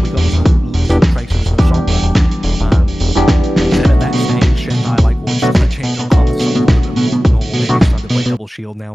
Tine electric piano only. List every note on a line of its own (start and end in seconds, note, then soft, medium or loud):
0.00 0.85 E3 medium
0.00 0.86 G3 medium
0.00 0.86 B3 medium
0.00 0.86 D4 medium
0.00 0.86 G4 medium
0.89 0.96 E3 medium
0.89 0.96 G3 medium
0.89 0.96 B3 medium
0.89 0.97 D4 medium
0.89 0.97 G4 medium
1.58 3.12 E3 medium
1.58 3.12 G3 medium
1.58 3.12 B3 medium
1.58 3.13 D4 medium
1.58 3.13 G4 medium
3.15 3.82 E3 medium
3.15 3.82 G3 medium
3.15 3.82 B3 medium
3.15 3.83 D4 medium
3.15 3.83 G4 medium
3.84 5.38 D3 medium
3.84 5.39 F#3 medium
3.84 5.39 A3 medium
3.84 5.39 B3 medium
3.84 5.39 F#4 medium
5.42 5.49 D3 medium
5.42 5.49 F#3 medium
5.42 5.49 A3 medium
5.42 5.49 B3 medium
5.42 5.49 F#4 medium
6.11 7.65 D3 medium
6.11 7.65 F#3 medium
6.11 7.65 A3 medium
6.11 7.66 B3 medium
6.11 7.66 F#4 medium
7.69 7.76 D3 medium
7.69 7.76 F#3 medium
7.69 7.76 A3 medium
7.69 7.76 B3 medium
7.69 7.76 F#4 loud